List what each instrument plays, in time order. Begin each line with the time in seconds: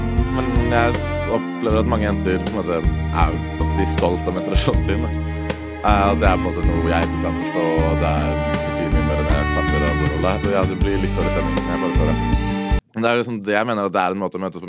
Already playing: fingered electric bass F1, upright piano F3, string section C4 F4 A4 F5
0.01 cello A#3
0.18 upright piano F3, cello C4, kick, closed hi-hat
0.37 closed hi-hat
0.56 fingered electric bass F1, upright piano F3, cello D#4, kick, closed hi-hat
0.94 upright piano F3, cello D4, snare, closed hi-hat
1.32 upright piano F3, cello C4, closed hi-hat
1.69 fingered electric bass D#2, upright piano D#3, cello G3, string section D#4 G4 A#4 F5, closed hi-hat
2.07 upright piano D#3, closed hi-hat
2.45 upright piano D#3, snare, closed hi-hat
2.84 fingered electric bass D#2, upright piano D#3, kick, closed hi-hat
3.03 closed hi-hat
3.21 upright piano D#3, kick, closed hi-hat
3.40 closed hi-hat
3.59 fingered electric bass D#2, upright piano D#3 A#5, closed hi-hat
3.78 upright piano G5
3.97 upright piano D#3 F5, snare, closed hi-hat
4.35 upright piano D#3 D5, closed hi-hat
4.55 kick
4.73 fingered electric bass D#2, upright piano D#3, string section G#4 C5 G#5, kick, closed hi-hat
5.11 upright piano D#3, closed hi-hat
5.49 upright piano D#3, snare, closed hi-hat
5.87 fingered electric bass D#2, upright piano D#3, cello G#3, kick, closed hi-hat
6.07 cello A#3, closed hi-hat
6.25 upright piano D#3, cello C4, kick, closed hi-hat
6.63 fingered electric bass D#2, upright piano D#3, cello C4, kick, closed hi-hat
7.02 upright piano D#3, snare, closed hi-hat
7.40 upright piano D#3, cello D#4, closed hi-hat
7.77 fingered electric bass D2, upright piano D3, string section D4 G4 A#4 G5, cello D4, closed hi-hat
8.16 upright piano A#3, cello D4, closed hi-hat
8.53 upright piano D3, snare, closed hi-hat
8.91 fingered electric bass D2, upright piano A#3, cello D4, kick, closed hi-hat
9.29 fingered electric bass D2, upright piano D3, string section F#4 A4 F#5, cello F#4, kick, snare
9.67 fingered electric bass D2, upright piano A3, high tom
9.87 high tom
10.04 upright piano D3, mid tom
10.43 upright piano A3, floor tom
10.62 floor tom
10.81 fingered electric bass G1, upright piano G3, string section D4 G4 A4 G5, violin section A4 A5, kick, crash
10.99 upright piano G3
11.19 upright piano G3, cello D4, ride
11.38 upright piano G3, cello C4
11.56 upright piano G3, snare, ride
11.74 upright piano G3
11.94 fingered electric bass A1, upright piano G3, cello A#3, kick, ride
12.13 upright piano G3
12.32 cello G3, upright piano D4, kick, ride
12.50 upright piano G3
12.71 fingered electric bass G1, upright piano G3, cello G3, kick, ride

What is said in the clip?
Men jeg opplever at mange jenter på en måte er hva skal jeg si, stolt av menstruasjonen sin. da. Eh, At det er på en måte noe jeg ikke kan forstå, og det er, betyr mye mer enn jeg fatter. og bla bla bla. Så ja, det blir litt dårlig stemning når jeg foreslår det. Men det er liksom det jeg mener at det er en måte å møtes på